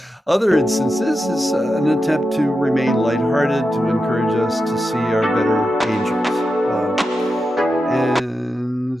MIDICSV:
0, 0, Header, 1, 4, 480
1, 0, Start_track
1, 0, Key_signature, 3, "minor"
1, 0, Tempo, 588235
1, 424, Time_signature, 4, 2, 24, 8
1, 6693, End_track
2, 0, Start_track
2, 0, Title_t, "Analog polysynth"
2, 0, Program_c, 0, 90
2, 419, Note_on_c, 0, 57, 77
2, 422, Note_on_c, 0, 61, 69
2, 425, Note_on_c, 0, 66, 70
2, 428, Note_on_c, 0, 69, 83
2, 2308, Note_off_c, 0, 57, 0
2, 2310, Note_off_c, 0, 61, 0
2, 2312, Note_off_c, 0, 66, 0
2, 2313, Note_off_c, 0, 69, 0
2, 2338, Note_on_c, 0, 57, 79
2, 2342, Note_on_c, 0, 59, 69
2, 2345, Note_on_c, 0, 64, 71
2, 2348, Note_on_c, 0, 69, 81
2, 4228, Note_off_c, 0, 57, 0
2, 4230, Note_off_c, 0, 59, 0
2, 4232, Note_off_c, 0, 64, 0
2, 4233, Note_off_c, 0, 69, 0
2, 4259, Note_on_c, 0, 59, 75
2, 4263, Note_on_c, 0, 62, 71
2, 4266, Note_on_c, 0, 66, 73
2, 4268, Note_on_c, 0, 69, 86
2, 6149, Note_off_c, 0, 59, 0
2, 6151, Note_off_c, 0, 62, 0
2, 6152, Note_off_c, 0, 66, 0
2, 6153, Note_off_c, 0, 69, 0
2, 6178, Note_on_c, 0, 59, 77
2, 6180, Note_on_c, 0, 62, 72
2, 6183, Note_on_c, 0, 64, 69
2, 6187, Note_on_c, 0, 68, 86
2, 6693, Note_off_c, 0, 59, 0
2, 6693, Note_off_c, 0, 62, 0
2, 6693, Note_off_c, 0, 64, 0
2, 6693, Note_off_c, 0, 68, 0
2, 6693, End_track
3, 0, Start_track
3, 0, Title_t, "Supersaw synth"
3, 0, Program_c, 1, 81
3, 423, Note_on_c, 1, 54, 75
3, 424, Note_on_c, 1, 57, 68
3, 424, Note_on_c, 1, 61, 69
3, 424, Note_on_c, 1, 69, 84
3, 2324, Note_off_c, 1, 54, 0
3, 2325, Note_off_c, 1, 61, 0
3, 2325, Note_off_c, 1, 69, 0
3, 2337, Note_on_c, 1, 69, 84
3, 2338, Note_on_c, 1, 52, 79
3, 2339, Note_on_c, 1, 59, 66
3, 4231, Note_off_c, 1, 57, 0
3, 4242, Note_off_c, 1, 52, 0
3, 4259, Note_on_c, 1, 62, 67
3, 4260, Note_on_c, 1, 54, 76
3, 6148, Note_off_c, 1, 69, 0
3, 6163, Note_off_c, 1, 54, 0
3, 6185, Note_on_c, 1, 68, 86
3, 6186, Note_on_c, 1, 52, 79
3, 6693, Note_off_c, 1, 52, 0
3, 6693, Note_off_c, 1, 59, 0
3, 6693, Note_off_c, 1, 62, 0
3, 6693, Note_off_c, 1, 68, 0
3, 6693, End_track
4, 0, Start_track
4, 0, Title_t, "Drums"
4, 4745, Note_on_c, 9, 39, 101
4, 4827, Note_off_c, 9, 39, 0
4, 5104, Note_on_c, 9, 39, 67
4, 5186, Note_off_c, 9, 39, 0
4, 5704, Note_on_c, 9, 39, 114
4, 5786, Note_off_c, 9, 39, 0
4, 6664, Note_on_c, 9, 39, 102
4, 6693, Note_off_c, 9, 39, 0
4, 6693, End_track
0, 0, End_of_file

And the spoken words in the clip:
other instances is uh, an attempt to remain lighthearted, to encourage us to see our better angels. Uh, and